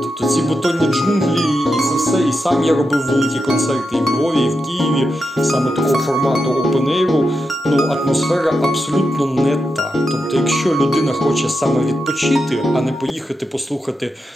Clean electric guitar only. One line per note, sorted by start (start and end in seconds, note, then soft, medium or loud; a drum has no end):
0.06 muted clean electric guitar stroke soft
0.22 0.33 C#4 medium
0.22 0.34 D#4 medium
0.22 0.33 G#4 medium
0.34 0.52 C#4 medium
0.34 0.50 D#4 medium
0.34 0.49 G#4 medium
0.51 muted clean electric guitar stroke soft
0.63 muted clean electric guitar stroke soft
0.79 0.90 C#4 medium
0.79 0.91 D#4 medium
0.79 0.90 G#4 medium
0.92 muted clean electric guitar stroke soft
1.07 1.19 C#4 medium
1.07 1.19 D#4 medium
1.07 1.19 A#4 medium
1.20 1.38 C#4 medium
1.20 1.36 D#4 medium
1.20 1.35 G#4 medium
1.36 muted clean electric guitar stroke soft
1.49 muted clean electric guitar stroke soft
1.65 muted clean electric guitar stroke soft
1.77 1.93 C#4 medium
1.77 1.93 D#4 medium
1.77 1.93 G#4 medium
1.93 2.05 C#4 soft
1.93 2.05 D#4 soft
1.93 2.05 A#4 medium
2.06 2.24 C#4 medium
2.06 2.22 D#4 medium
2.06 2.21 G#4 medium
2.22 muted clean electric guitar stroke soft
2.35 muted clean electric guitar stroke soft
2.51 2.63 C#4 soft
2.51 2.62 D#4 soft
2.51 2.62 A#4 medium
2.64 2.81 C#4 medium
2.64 2.79 D#4 medium
2.64 2.79 G#4 medium
2.80 muted clean electric guitar stroke soft
2.92 muted clean electric guitar stroke soft
3.08 3.20 C#4 medium
3.08 3.20 D#4 medium
3.08 3.19 A#4 medium
3.21 muted clean electric guitar stroke soft
3.37 3.48 C#4 medium
3.37 3.48 D#4 medium
3.37 3.48 G#4 medium
3.49 3.67 C#4 medium
3.49 3.65 D#4 medium
3.49 3.64 G#4 medium
3.65 muted clean electric guitar stroke soft
3.78 muted clean electric guitar stroke soft
3.94 muted clean electric guitar stroke soft
4.06 4.24 C#4 medium
4.06 4.22 D#4 medium
4.06 4.21 G#4 medium
4.23 muted clean electric guitar stroke soft
4.35 4.53 C#4 medium
4.35 4.50 F4 medium
4.35 4.50 G#4 medium
4.51 muted clean electric guitar stroke soft
4.63 muted clean electric guitar stroke soft
4.79 4.91 C#4 soft
4.79 4.91 F4 medium
4.79 4.90 G#4 medium
4.92 5.10 C#4 medium
4.92 5.08 F4 medium
4.92 5.07 G#4 medium
5.08 muted clean electric guitar stroke soft
5.21 muted clean electric guitar stroke soft
5.37 5.48 C#4 medium
5.37 5.48 F4 medium
5.37 5.48 G#4 medium
5.50 muted clean electric guitar stroke soft
5.65 5.76 C#4 medium
5.65 5.77 F4 medium
5.65 5.76 A#4 medium
5.77 5.95 C#4 medium
5.77 5.94 F4 medium
5.77 5.93 G#4 medium
5.94 muted clean electric guitar stroke soft
6.06 muted clean electric guitar stroke soft
6.23 muted clean electric guitar stroke soft
6.35 6.51 C#4 medium
6.35 6.50 F4 medium
6.35 6.50 G#4 medium
6.51 6.62 C#4 soft
6.51 6.62 F4 medium
6.51 6.62 A#4 medium
6.64 6.81 C#4 medium
6.64 6.79 F4 medium
6.64 6.79 G#4 loud
6.80 muted clean electric guitar stroke soft
6.92 muted clean electric guitar stroke soft
7.08 7.20 C#4 soft
7.08 7.19 F4 soft
7.08 7.19 A#4 medium
7.21 7.38 C#4 medium
7.21 7.36 F4 medium
7.21 7.36 G#4 medium
7.37 muted clean electric guitar stroke soft
7.50 muted clean electric guitar stroke soft
7.65 7.76 C#4 medium
7.65 7.77 F4 medium
7.65 7.76 A#4 medium
7.78 muted clean electric guitar stroke soft
7.94 8.05 C#4 soft
7.94 8.05 F4 medium
7.94 8.05 G#4 medium
8.06 8.24 C#4 medium
8.06 8.22 F4 medium
8.06 8.21 G#4 medium
8.22 muted clean electric guitar stroke soft
8.35 muted clean electric guitar stroke soft
8.51 muted clean electric guitar stroke soft
8.63 8.81 C#4 medium
8.63 8.79 F4 medium
8.63 8.78 G#4 medium
8.79 muted clean electric guitar stroke soft
8.92 9.10 C#4 medium
8.92 9.08 F4 medium
8.92 9.07 G#4 medium
9.08 muted clean electric guitar stroke soft
9.21 muted clean electric guitar stroke soft
9.37 9.48 C#4 medium
9.37 9.48 F4 medium
9.37 9.48 G#4 medium
9.49 9.67 C#4 medium
9.49 9.65 F4 medium
9.49 9.64 G#4 medium
9.65 muted clean electric guitar stroke soft
9.78 muted clean electric guitar stroke soft
9.94 10.05 C#4 medium
9.94 10.05 F4 medium
9.94 10.05 G#4 medium
10.07 muted clean electric guitar stroke soft
10.23 10.34 C#4 medium
10.23 10.34 F4 medium
10.23 10.34 A#4 medium
10.36 10.53 C#4 medium
10.36 10.51 F4 medium
10.36 10.50 G#4 medium
10.51 muted clean electric guitar stroke soft
10.64 muted clean electric guitar stroke soft
10.80 muted clean electric guitar stroke soft
10.92 11.08 C#4 medium
10.92 11.07 F4 medium
10.92 11.07 G#4 medium
11.08 11.19 C#4 medium
11.08 11.19 F4 medium
11.08 11.19 A#4 medium
11.21 11.38 C#4 medium
11.21 11.36 F4 medium
11.21 11.36 G#4 medium
11.37 muted clean electric guitar stroke soft
11.49 muted clean electric guitar stroke soft
11.65 11.76 C#4 soft
11.65 11.77 F4 medium
11.65 11.76 A#4 medium
11.78 11.95 C#4 medium
11.78 11.94 F4 medium
11.78 11.93 G#4 medium
11.94 muted clean electric guitar stroke soft
12.07 muted clean electric guitar stroke soft
12.22 12.34 C#4 medium
12.22 12.34 F4 medium
12.22 12.33 A#4 medium
12.35 muted clean electric guitar stroke soft
12.51 12.63 C#4 medium
12.51 12.63 F4 medium
12.51 12.62 G#4 medium
12.64 12.81 C#4 medium
12.64 12.80 F4 medium
12.64 12.79 G#4 medium
12.80 muted clean electric guitar stroke soft
12.93 muted clean electric guitar stroke soft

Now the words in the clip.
Тобто ці бетонні джунглі, і це все. І сам я робив великі концерти і в Львові, і в Києві, саме такого формату Open Air. Ну, атмосфера абсолютно не та. Тобто, якщо людина хоче саме відпочити, а не поїхати послухати